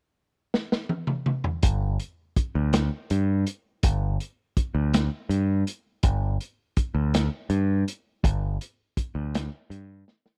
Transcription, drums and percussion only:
0, 0, Header, 1, 2, 480
1, 0, Start_track
1, 0, Tempo, 732601
1, 1080, Time_signature, 6, 3, 24, 8
1, 6795, End_track
2, 0, Start_track
2, 0, Title_t, "Drums"
2, 354, Note_on_c, 9, 38, 64
2, 419, Note_off_c, 9, 38, 0
2, 473, Note_on_c, 9, 38, 73
2, 539, Note_off_c, 9, 38, 0
2, 585, Note_on_c, 9, 48, 74
2, 651, Note_off_c, 9, 48, 0
2, 702, Note_on_c, 9, 47, 80
2, 768, Note_off_c, 9, 47, 0
2, 826, Note_on_c, 9, 47, 86
2, 891, Note_off_c, 9, 47, 0
2, 944, Note_on_c, 9, 43, 92
2, 1010, Note_off_c, 9, 43, 0
2, 1065, Note_on_c, 9, 42, 90
2, 1069, Note_on_c, 9, 36, 99
2, 1131, Note_off_c, 9, 42, 0
2, 1135, Note_off_c, 9, 36, 0
2, 1308, Note_on_c, 9, 42, 60
2, 1373, Note_off_c, 9, 42, 0
2, 1549, Note_on_c, 9, 42, 65
2, 1550, Note_on_c, 9, 36, 71
2, 1615, Note_off_c, 9, 36, 0
2, 1615, Note_off_c, 9, 42, 0
2, 1788, Note_on_c, 9, 42, 88
2, 1793, Note_on_c, 9, 38, 102
2, 1854, Note_off_c, 9, 42, 0
2, 1859, Note_off_c, 9, 38, 0
2, 2032, Note_on_c, 9, 42, 62
2, 2097, Note_off_c, 9, 42, 0
2, 2270, Note_on_c, 9, 42, 68
2, 2336, Note_off_c, 9, 42, 0
2, 2509, Note_on_c, 9, 42, 91
2, 2513, Note_on_c, 9, 36, 97
2, 2575, Note_off_c, 9, 42, 0
2, 2578, Note_off_c, 9, 36, 0
2, 2754, Note_on_c, 9, 42, 63
2, 2820, Note_off_c, 9, 42, 0
2, 2993, Note_on_c, 9, 36, 73
2, 2993, Note_on_c, 9, 42, 66
2, 3058, Note_off_c, 9, 36, 0
2, 3058, Note_off_c, 9, 42, 0
2, 3234, Note_on_c, 9, 42, 84
2, 3239, Note_on_c, 9, 38, 100
2, 3300, Note_off_c, 9, 42, 0
2, 3305, Note_off_c, 9, 38, 0
2, 3476, Note_on_c, 9, 42, 59
2, 3542, Note_off_c, 9, 42, 0
2, 3716, Note_on_c, 9, 42, 59
2, 3781, Note_off_c, 9, 42, 0
2, 3950, Note_on_c, 9, 42, 81
2, 3955, Note_on_c, 9, 36, 105
2, 4016, Note_off_c, 9, 42, 0
2, 4020, Note_off_c, 9, 36, 0
2, 4197, Note_on_c, 9, 42, 58
2, 4262, Note_off_c, 9, 42, 0
2, 4433, Note_on_c, 9, 42, 58
2, 4436, Note_on_c, 9, 36, 77
2, 4499, Note_off_c, 9, 42, 0
2, 4501, Note_off_c, 9, 36, 0
2, 4678, Note_on_c, 9, 42, 79
2, 4683, Note_on_c, 9, 38, 96
2, 4743, Note_off_c, 9, 42, 0
2, 4748, Note_off_c, 9, 38, 0
2, 4913, Note_on_c, 9, 42, 59
2, 4978, Note_off_c, 9, 42, 0
2, 5162, Note_on_c, 9, 42, 64
2, 5228, Note_off_c, 9, 42, 0
2, 5398, Note_on_c, 9, 36, 108
2, 5403, Note_on_c, 9, 42, 81
2, 5464, Note_off_c, 9, 36, 0
2, 5468, Note_off_c, 9, 42, 0
2, 5642, Note_on_c, 9, 42, 66
2, 5708, Note_off_c, 9, 42, 0
2, 5878, Note_on_c, 9, 36, 73
2, 5878, Note_on_c, 9, 42, 65
2, 5943, Note_off_c, 9, 36, 0
2, 5944, Note_off_c, 9, 42, 0
2, 6123, Note_on_c, 9, 42, 92
2, 6129, Note_on_c, 9, 38, 108
2, 6189, Note_off_c, 9, 42, 0
2, 6194, Note_off_c, 9, 38, 0
2, 6364, Note_on_c, 9, 42, 67
2, 6430, Note_off_c, 9, 42, 0
2, 6604, Note_on_c, 9, 38, 59
2, 6669, Note_off_c, 9, 38, 0
2, 6720, Note_on_c, 9, 38, 79
2, 6786, Note_off_c, 9, 38, 0
2, 6795, End_track
0, 0, End_of_file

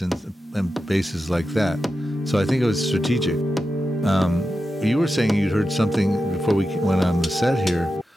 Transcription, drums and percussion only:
0, 0, Header, 1, 2, 480
1, 0, Start_track
1, 0, Key_signature, -2, "minor"
1, 0, Tempo, 431655
1, 129, Time_signature, 4, 2, 24, 8
1, 8913, End_track
2, 0, Start_track
2, 0, Title_t, "Drums"
2, 129, Note_on_c, 9, 36, 109
2, 240, Note_off_c, 9, 36, 0
2, 848, Note_on_c, 9, 36, 55
2, 960, Note_off_c, 9, 36, 0
2, 2049, Note_on_c, 9, 36, 109
2, 2160, Note_off_c, 9, 36, 0
2, 2768, Note_on_c, 9, 36, 60
2, 2879, Note_off_c, 9, 36, 0
2, 3393, Note_on_c, 9, 36, 58
2, 3504, Note_off_c, 9, 36, 0
2, 3968, Note_on_c, 9, 36, 109
2, 4080, Note_off_c, 9, 36, 0
2, 4688, Note_on_c, 9, 36, 61
2, 4800, Note_off_c, 9, 36, 0
2, 5889, Note_on_c, 9, 36, 108
2, 6000, Note_off_c, 9, 36, 0
2, 6609, Note_on_c, 9, 36, 61
2, 6720, Note_off_c, 9, 36, 0
2, 7233, Note_on_c, 9, 36, 60
2, 7344, Note_off_c, 9, 36, 0
2, 7808, Note_on_c, 9, 36, 108
2, 7919, Note_off_c, 9, 36, 0
2, 8048, Note_on_c, 9, 42, 70
2, 8160, Note_off_c, 9, 42, 0
2, 8528, Note_on_c, 9, 36, 58
2, 8528, Note_on_c, 9, 42, 72
2, 8639, Note_off_c, 9, 36, 0
2, 8639, Note_off_c, 9, 42, 0
2, 8913, End_track
0, 0, End_of_file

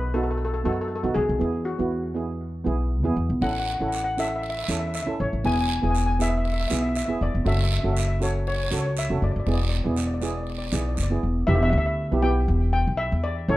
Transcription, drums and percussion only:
0, 0, Header, 1, 2, 480
1, 0, Start_track
1, 0, Tempo, 503778
1, 1335, Time_signature, 4, 2, 24, 8
1, 12922, End_track
2, 0, Start_track
2, 0, Title_t, "Drums"
2, 3259, Note_on_c, 9, 74, 60
2, 3355, Note_off_c, 9, 74, 0
2, 3739, Note_on_c, 9, 73, 59
2, 3834, Note_off_c, 9, 73, 0
2, 3985, Note_on_c, 9, 73, 63
2, 4080, Note_off_c, 9, 73, 0
2, 4225, Note_on_c, 9, 74, 61
2, 4320, Note_off_c, 9, 74, 0
2, 4465, Note_on_c, 9, 73, 65
2, 4560, Note_off_c, 9, 73, 0
2, 4705, Note_on_c, 9, 73, 69
2, 4801, Note_off_c, 9, 73, 0
2, 5188, Note_on_c, 9, 74, 66
2, 5284, Note_off_c, 9, 74, 0
2, 5665, Note_on_c, 9, 73, 70
2, 5761, Note_off_c, 9, 73, 0
2, 5909, Note_on_c, 9, 73, 72
2, 6004, Note_off_c, 9, 73, 0
2, 6147, Note_on_c, 9, 74, 65
2, 6243, Note_off_c, 9, 74, 0
2, 6388, Note_on_c, 9, 73, 70
2, 6483, Note_off_c, 9, 73, 0
2, 6627, Note_on_c, 9, 73, 71
2, 6722, Note_off_c, 9, 73, 0
2, 7111, Note_on_c, 9, 74, 72
2, 7207, Note_off_c, 9, 74, 0
2, 7590, Note_on_c, 9, 73, 68
2, 7685, Note_off_c, 9, 73, 0
2, 7828, Note_on_c, 9, 73, 68
2, 7924, Note_off_c, 9, 73, 0
2, 8071, Note_on_c, 9, 74, 65
2, 8167, Note_off_c, 9, 74, 0
2, 8306, Note_on_c, 9, 73, 61
2, 8401, Note_off_c, 9, 73, 0
2, 8543, Note_on_c, 9, 73, 65
2, 8638, Note_off_c, 9, 73, 0
2, 9020, Note_on_c, 9, 74, 59
2, 9115, Note_off_c, 9, 74, 0
2, 9495, Note_on_c, 9, 73, 67
2, 9590, Note_off_c, 9, 73, 0
2, 9733, Note_on_c, 9, 73, 65
2, 9828, Note_off_c, 9, 73, 0
2, 9974, Note_on_c, 9, 74, 61
2, 10069, Note_off_c, 9, 74, 0
2, 10212, Note_on_c, 9, 73, 72
2, 10307, Note_off_c, 9, 73, 0
2, 10454, Note_on_c, 9, 73, 70
2, 10549, Note_off_c, 9, 73, 0
2, 12922, End_track
0, 0, End_of_file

